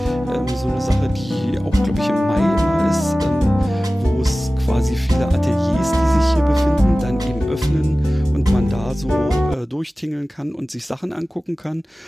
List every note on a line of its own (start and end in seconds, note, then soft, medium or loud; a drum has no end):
0.00 0.26 B3 medium
0.05 0.64 C2 medium
0.05 0.87 C3 soft
0.05 0.46 E3 soft
0.05 0.47 B3 soft
0.05 0.47 D4 medium
0.05 kick medium
0.05 closed hi-hat soft
0.26 0.48 B3 medium
0.26 closed hi-hat soft
0.47 1.52 C4 medium
0.47 cross-stick medium
0.47 closed hi-hat soft
0.67 0.88 G2 medium
0.67 1.27 E3 medium
0.67 1.28 D4 medium
0.67 kick soft
0.67 closed hi-hat soft
0.88 1.70 G2 soft
0.88 1.08 G2 medium
0.88 kick medium
0.88 cross-stick medium
0.88 closed hi-hat soft
1.09 1.68 G2 medium
1.09 closed hi-hat soft
1.30 1.69 E3 medium
1.30 1.69 B3 soft
1.30 1.69 D4 medium
1.30 closed hi-hat soft
1.53 kick soft
1.53 closed hi-hat soft
1.71 2.54 A2 medium
1.71 1.93 A2 medium
1.71 2.14 G3 medium
1.71 2.14 C4 soft
1.71 2.14 D4 medium
1.71 kick medium
1.71 cross-stick medium
1.71 closed hi-hat medium
1.76 1.85 B3 medium
1.94 2.33 A2 medium
1.94 2.41 D4 loud
1.94 closed hi-hat soft
2.16 closed hi-hat soft
2.35 2.56 E2 medium
2.35 2.74 G3 soft
2.35 2.75 C4 medium
2.35 2.75 D4 medium
2.35 kick soft
2.35 closed hi-hat soft
2.40 3.04 E4 loud
2.57 3.37 E2 medium
2.57 3.39 E3 soft
2.57 kick medium
2.57 cross-stick medium
2.57 closed hi-hat medium
2.78 3.38 G3 medium
2.78 3.38 C4 medium
2.78 3.38 D4 medium
2.78 closed hi-hat soft
2.98 closed hi-hat soft
3.02 3.46 D4 medium
3.20 kick soft
3.20 cross-stick soft
3.20 closed hi-hat soft
3.41 4.23 G2 medium
3.41 3.60 G2 medium
3.41 3.83 F3 medium
3.41 3.83 A#3 soft
3.41 3.69 C4 medium
3.41 3.83 D4 medium
3.41 kick medium
3.41 closed hi-hat medium
3.61 4.00 G2 medium
3.61 closed hi-hat soft
3.68 4.07 A#3 medium
3.84 cross-stick medium
3.84 closed hi-hat soft
4.04 4.24 D2 medium
4.04 4.64 A#3 medium
4.04 4.64 E4 soft
4.04 4.64 A4 medium
4.04 kick soft
4.04 closed hi-hat soft
4.25 5.05 C2 loud
4.25 5.08 C3 medium
4.25 kick medium
4.25 cross-stick medium
4.25 closed hi-hat medium
4.46 closed hi-hat soft
4.67 4.94 A#3 medium
4.67 4.95 E4 medium
4.67 4.95 A4 medium
4.67 closed hi-hat soft
4.88 kick soft
4.88 closed hi-hat soft
5.09 5.29 F2 loud
5.09 5.91 F3 medium
5.09 5.69 A3 medium
5.09 5.70 C4 medium
5.09 5.35 C4 medium
5.09 5.69 E4 medium
5.09 kick medium
5.09 cross-stick medium
5.09 closed hi-hat medium
5.30 5.69 F2 loud
5.30 5.75 D4 medium
5.30 closed hi-hat soft
5.51 closed hi-hat soft
5.72 5.92 C2 medium
5.72 6.11 A3 medium
5.72 6.11 C4 medium
5.72 6.39 E4 loud
5.72 6.12 E4 medium
5.72 kick soft
5.72 closed hi-hat soft
5.93 6.73 C2 medium
5.93 6.75 C3 medium
5.93 kick medium
5.93 cross-stick medium
5.93 closed hi-hat medium
6.14 6.74 A3 medium
6.14 6.74 C4 medium
6.14 6.74 E4 medium
6.14 closed hi-hat soft
6.35 6.82 D4 loud
6.35 closed hi-hat soft
6.56 kick soft
6.56 cross-stick medium
6.56 closed hi-hat soft
6.77 6.96 A1 loud
6.77 7.59 A2 medium
6.77 7.19 G3 medium
6.77 7.19 C4 medium
6.77 7.03 C4 medium
6.77 7.19 E4 medium
6.77 kick medium
6.77 closed hi-hat medium
6.96 7.36 A1 medium
6.96 closed hi-hat soft
7.02 7.42 B3 medium
7.20 cross-stick medium
7.20 closed hi-hat soft
7.40 7.60 E2 medium
7.40 8.00 C4 medium
7.40 8.00 F#4 medium
7.40 8.00 A4 medium
7.40 kick soft
7.40 closed hi-hat soft
7.61 8.41 D2 loud
7.61 8.43 D3 medium
7.61 kick soft
7.61 cross-stick medium
7.61 closed hi-hat medium
7.83 closed hi-hat soft
8.04 8.42 C4 medium
8.04 8.42 F#4 medium
8.04 8.43 A4 medium
8.04 closed hi-hat soft
8.25 kick soft
8.25 closed hi-hat soft
8.45 8.65 G1 loud
8.45 9.27 G3 medium
8.45 8.87 B3 medium
8.45 8.88 F#4 soft
8.45 8.88 A4 medium
8.45 kick medium
8.45 cross-stick medium
8.45 closed hi-hat medium
8.66 9.05 G1 medium
8.66 closed hi-hat soft
8.90 closed hi-hat soft
9.08 9.28 D2 medium
9.08 9.47 B3 soft
9.08 9.31 D4 medium
9.08 9.47 F#4 medium
9.08 9.47 A4 medium
9.08 kick soft
9.08 closed hi-hat soft
9.30 9.54 D2 loud
9.30 9.54 D3 medium
9.30 9.54 F#4 medium
9.30 kick medium
9.30 cross-stick medium
9.30 closed hi-hat medium